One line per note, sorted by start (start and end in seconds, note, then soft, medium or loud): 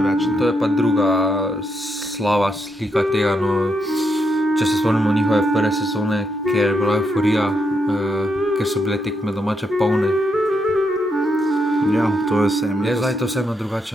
0.00 0.20 D4 medium
0.18 0.52 D#4 medium
0.51 1.70 D4 medium
2.94 3.41 G4 medium
3.39 3.71 F#4 medium
3.69 3.87 G4 medium
3.87 4.94 D#4 medium
4.93 6.09 D4 medium
6.45 6.67 F#4 medium
6.66 7.08 G4 medium
7.07 7.38 D#4 medium
7.36 7.95 D4 medium
7.98 8.41 G4 medium
8.41 8.52 G#4 medium
8.52 9.18 G4 medium
9.70 9.89 F#4 medium
9.89 10.00 F#4 medium
10.00 10.35 G4 medium
10.34 10.51 A4 medium
10.49 10.66 G4 medium
10.64 10.77 A4 medium
10.75 10.90 G4 medium
10.89 10.98 F#4 medium
10.99 11.13 F#4 medium
11.11 11.27 D4 medium
11.25 11.53 D#4 medium
11.51 11.86 D4 medium
11.85 12.26 D#4 medium
12.25 13.07 D4 medium